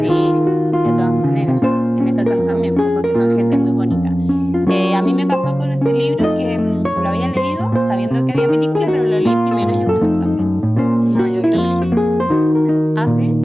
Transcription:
0.00 0.47 G#4 medium
0.08 1.61 D#3 medium
0.08 0.71 F4 medium
0.47 1.60 F#4 medium
0.73 1.62 F4 medium
0.85 1.23 A#2 medium
1.24 1.47 C#3 medium
1.48 1.61 C3 medium
1.62 2.38 A#2 medium
1.62 2.00 C#4 soft
1.62 3.15 F4 soft
1.62 2.25 C5 medium
2.00 2.76 C#4 medium
2.26 2.77 A#4 medium
2.38 3.14 F2 medium
2.76 3.52 C#4 soft
2.76 3.01 G#4 medium
3.04 4.68 A#4 medium
3.14 3.91 A#2 medium
3.14 3.39 F4 soft
3.39 4.54 F4 soft
3.52 4.28 C#4 medium
3.91 4.67 F2 medium
4.29 4.65 C#4 soft
4.54 4.68 F4 soft
4.67 6.18 F#3 medium
4.67 5.04 C#4 soft
4.67 6.20 F4 soft
4.67 4.91 A#4 soft
4.67 5.44 C#5 medium
4.92 5.30 A#4 soft
5.05 5.80 C#4 medium
5.32 5.83 C5 medium
5.43 6.18 C#3 medium
5.81 6.18 C#4 medium
5.86 6.21 A#4 medium
6.19 6.95 F2 medium
6.19 6.57 A3 soft
6.19 7.71 D#4 soft
6.19 6.43 A4 soft
6.24 6.84 D#5 medium
6.45 7.71 A4 soft
6.58 7.71 A3 medium
6.85 7.36 C#5 medium
6.96 7.34 F2 medium
7.35 7.59 F#2 soft
7.35 7.74 C5 medium
7.59 7.73 A2 medium
7.72 8.10 A#2 medium
7.72 8.36 C5 medium
8.11 8.34 C3 medium
8.35 8.49 C#3 medium
8.35 8.74 A#4 medium
8.49 9.25 D#3 medium
8.49 8.86 D#4 soft
8.75 8.88 G#4 medium
8.87 9.23 D#4 medium
8.87 9.26 F#4 medium
9.25 10.01 A#2 medium
9.25 10.00 A#3 soft
9.25 9.89 F4 medium
9.51 9.88 G#4 medium
9.62 9.86 G#2 medium
9.86 10.00 F#2 medium
9.86 10.79 A4 medium
10.01 10.38 F2 medium
10.01 10.76 A3 soft
10.01 10.24 D#4 soft
10.26 10.76 D#4 soft
10.39 10.63 F#2 medium
10.63 10.77 A2 medium
10.76 11.54 A#2 medium
10.76 11.15 A#3 soft
10.76 12.30 C#4 soft
10.76 11.55 C5 soft
11.15 11.92 A#3 medium
11.19 11.42 F#4 medium
11.44 11.56 E4 medium
11.54 12.31 F2 medium
11.54 11.80 F4 medium
11.82 11.94 F#4 medium
11.92 12.30 A#3 medium
11.97 12.19 G#4 medium
12.20 12.55 C5 medium
12.30 13.44 D#3 medium
12.30 12.68 D#4 soft
12.30 13.44 F#4 soft
12.55 13.44 A#4 soft
12.69 13.44 D#4 medium
13.07 13.44 A#2 medium

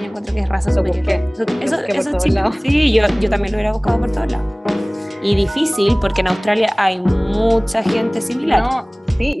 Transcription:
0.00 0.64 B3 medium
0.00 0.24 D#4 medium
0.00 0.69 F#4 medium
0.00 0.69 G#4 medium
0.00 0.70 A#4 medium
0.00 0.24 B4 medium
0.00 0.69 C#5 medium
0.00 0.69 D#5 medium
0.00 0.70 F5 loud
0.15 shaker medium
0.27 0.64 C2 medium
0.27 closed hi-hat medium
0.27 shaker medium
0.67 1.29 C#2 loud
0.67 1.47 B3 medium
0.67 1.05 D#4 medium
0.67 1.84 F4 medium
0.67 1.09 B4 loud
0.67 kick loud
0.67 shaker medium
0.93 shaker soft
1.07 1.17 F#4 medium
1.07 1.16 D#5 loud
1.07 closed hi-hat medium
1.07 shaker soft
1.34 shaker soft
1.47 2.26 B3 medium
1.47 3.03 G#4 medium
1.47 snare loud
1.47 shaker medium
1.73 shaker medium
1.90 closed hi-hat medium
1.90 shaker medium
2.13 2.27 A#1 medium
2.28 2.64 B3 soft
2.28 2.64 D#4 soft
2.28 2.64 F4 medium
2.28 kick medium
2.28 shaker medium
2.52 shaker soft
2.68 3.04 B1 loud
2.68 kick medium
2.68 closed hi-hat medium
2.68 shaker soft
2.94 shaker medium
3.06 3.44 G#1 loud
3.06 3.84 A#3 medium
3.06 3.84 B3 soft
3.06 3.84 F#4 medium
3.06 snare loud
3.06 shaker medium
3.35 shaker soft
3.47 3.84 G1 medium
3.47 closed hi-hat medium
3.47 shaker medium
3.73 shaker soft
3.85 4.49 G#1 loud
3.85 4.45 G#3 medium
3.85 4.46 D#4 medium
3.85 4.47 F#4 medium
3.85 kick loud
3.85 shaker medium
3.90 4.47 A#4 medium
3.90 4.48 B4 medium
4.13 shaker soft
4.29 closed hi-hat medium
4.29 shaker soft
4.65 5.79 G#3 loud
4.65 5.80 D#4 medium
4.65 5.81 F#4 medium
4.65 snare loud
4.70 5.82 A#4 medium
4.70 5.83 B4 medium
4.70 shaker medium
4.94 shaker medium
5.10 closed hi-hat medium
5.10 shaker soft
5.32 5.46 G#1 loud
5.32 kick medium
5.48 5.72 A#5 medium
5.48 5.71 F#6 medium
5.48 shaker medium
5.72 5.88 F#5 medium
5.72 5.87 D#6 medium
5.72 shaker soft
5.88 6.24 F#1 medium
5.88 6.12 D#5 medium
5.88 6.11 B5 medium
5.88 kick medium
5.88 closed hi-hat medium
5.88 shaker soft
6.12 7.04 A#5 medium
6.12 shaker medium
6.27 snare loud
6.27 shaker medium
6.56 shaker soft
6.68 closed hi-hat medium
6.68 shaker medium
7.05 7.69 F#1 loud
7.05 7.65 F#3 medium
7.05 7.66 C#4 medium
7.05 7.67 E4 medium
7.05 kick loud
7.05 shaker medium
7.10 7.68 G#4 medium
7.10 7.68 A#4 loud
7.33 shaker soft
7.50 closed hi-hat medium
7.50 shaker soft
7.85 8.99 F#3 medium
7.85 9.00 C#4 medium
7.85 9.01 E4 medium
7.85 snare loud
7.90 9.02 G#4 medium
7.90 9.03 A#4 loud
7.90 shaker medium
8.14 shaker medium
8.31 closed hi-hat medium
8.31 shaker soft
8.52 8.66 F#1 medium
8.71 shaker medium
8.92 shaker soft
9.08 9.33 E1 loud
9.08 kick medium
9.08 closed hi-hat medium
9.08 shaker soft

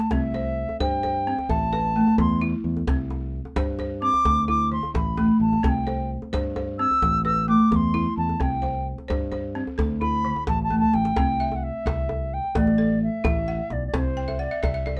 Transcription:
0.00 0.12 A3 medium
0.00 0.13 A5 medium
0.11 0.64 C2 medium
0.11 0.58 C4 medium
0.11 0.80 E5 medium
0.11 djembe slap medium
0.11 djembe bass medium
0.23 djembe slap soft
0.34 0.79 C5 medium
0.34 djembe tone medium
0.69 djembe tone soft
0.80 1.33 G2 loud
0.80 1.02 C5 medium
0.80 1.51 G5 loud
0.80 djembe slap medium
0.80 djembe bass medium
1.03 1.72 C5 medium
1.03 djembe tone medium
1.27 1.50 C4 medium
1.38 djembe tone medium
1.49 2.01 A1 medium
1.49 2.19 E5 medium
1.49 2.19 A5 loud
1.49 djembe slap medium
1.49 djembe bass medium
1.73 2.42 B4 medium
1.73 djembe tone medium
1.96 2.42 A3 medium
2.07 djembe tone soft
2.18 2.53 E2 loud
2.18 2.41 C6 medium
2.18 djembe slap medium
2.18 djembe bass medium
2.41 2.88 E4 medium
2.64 2.82 E2 medium
2.77 djembe tone medium
2.87 3.40 C2 medium
2.87 3.34 C4 medium
2.87 djembe slap medium
2.87 djembe bass medium
2.99 djembe slap soft
3.10 djembe tone medium
3.45 djembe tone medium
3.56 4.09 G2 medium
3.56 3.78 C5 medium
3.56 djembe slap medium
3.56 djembe bass medium
3.79 4.49 C5 medium
3.79 djembe tone medium
4.02 4.25 C4 medium
4.02 4.45 D6 loud
4.13 djembe tone medium
4.25 4.78 D2 loud
4.25 djembe slap medium
4.25 djembe bass medium
4.48 5.17 E4 medium
4.48 4.70 D6 loud
4.48 djembe tone medium
4.72 5.18 D3 medium
4.72 4.94 C6 medium
4.83 djembe tone medium
4.94 5.29 A1 loud
4.94 5.38 B5 medium
4.94 djembe slap medium
4.94 djembe bass medium
5.17 5.64 A3 medium
5.17 djembe tone medium
5.40 5.58 A1 medium
5.40 5.65 A5 medium
5.53 djembe tone medium
5.63 6.16 C2 medium
5.63 6.10 C4 medium
5.63 5.70 A5 medium
5.63 djembe slap medium
5.63 djembe bass medium
5.69 6.10 G5 medium
5.76 djembe slap soft
5.87 6.32 C5 medium
5.87 djembe tone medium
6.22 djembe tone soft
6.33 6.85 G2 medium
6.33 6.55 C5 medium
6.33 djembe slap medium
6.33 djembe bass medium
6.56 7.25 C5 medium
6.56 djembe tone medium
6.79 7.02 C4 medium
6.79 7.22 E6 loud
6.91 djembe tone medium
7.02 7.54 A1 loud
7.02 djembe slap medium
7.02 djembe bass medium
7.25 7.94 B4 medium
7.25 7.46 E6 loud
7.25 djembe tone medium
7.48 7.94 A3 medium
7.48 7.71 D6 medium
7.60 djembe tone soft
7.71 8.06 E2 loud
7.71 7.77 D6 medium
7.71 djembe slap medium
7.71 djembe bass medium
7.76 8.17 C6 medium
7.94 8.40 E4 medium
7.94 djembe tone medium
8.17 8.35 E2 medium
8.17 8.43 A5 medium
8.29 djembe tone soft
8.40 8.92 C2 medium
8.40 8.86 C4 medium
8.40 8.87 G5 medium
8.40 djembe slap medium
8.40 djembe bass medium
8.62 9.07 C5 medium
8.62 djembe tone medium
8.98 djembe tone medium
9.08 9.62 G2 medium
9.08 9.30 C5 medium
9.08 djembe slap medium
9.08 djembe bass medium
9.32 10.01 C5 medium
9.32 djembe slap soft
9.32 djembe tone medium
9.55 9.78 C4 medium
9.67 djembe tone medium
9.78 10.31 D2 medium
9.78 10.47 A4 medium
9.78 djembe slap medium
9.78 djembe bass medium
10.01 10.70 E4 medium
10.01 10.44 B5 loud
10.01 djembe tone medium
10.25 10.71 D3 medium
10.36 djembe tone medium
10.47 10.83 A1 loud
10.47 10.62 A5 medium
10.47 djembe slap medium
10.47 djembe bass medium
10.63 10.78 A5 medium
10.70 11.17 A3 medium
10.70 djembe bass soft
10.79 10.96 A5 medium
10.79 djembe bass soft
10.93 11.12 A1 medium
10.93 11.58 G5 loud
10.93 djembe slap soft
11.05 djembe slap medium
11.16 11.69 C2 medium
11.16 11.63 C4 medium
11.16 djembe slap medium
11.16 djembe bass medium
11.40 11.85 E5 medium
11.40 djembe slap soft
11.52 djembe tone medium
11.56 11.65 F#5 medium
11.63 12.35 E5 loud
11.85 12.38 C2 medium
11.85 12.32 E5 medium
11.85 djembe slap medium
11.85 djembe bass medium
12.09 djembe tone medium
12.34 12.58 G5 medium
12.44 djembe slap soft
12.55 13.08 A1 medium
12.55 13.01 A3 medium
12.55 13.02 D5 medium
12.55 djembe slap medium
12.55 djembe bass medium
12.67 djembe tone medium
12.78 13.47 A4 medium
13.03 13.74 E5 medium
13.24 13.60 A1 medium
13.24 13.70 E4 medium
13.24 djembe slap medium
13.24 djembe tone medium
13.24 djembe bass medium
13.48 14.17 F#5 medium
13.48 djembe slap soft
13.70 13.88 B1 medium
13.70 13.87 D5 medium
13.70 djembe tone medium
13.87 13.96 D5 medium
13.94 14.46 C2 medium
13.94 14.40 C4 medium
13.94 14.41 C5 medium
13.94 djembe slap medium
13.94 djembe bass medium
14.17 14.38 G5 medium
14.28 14.50 E5 medium
14.28 djembe tone medium
14.39 14.64 D5 medium
14.39 14.61 F#5 medium
14.51 14.62 E5 medium
14.62 14.99 C2 medium
14.62 14.84 D5 medium
14.62 14.99 E5 medium
14.62 14.73 E5 medium
14.62 djembe slap medium
14.62 djembe bass medium
14.74 14.96 E5 medium
14.86 14.99 D5 medium
14.86 djembe tone medium

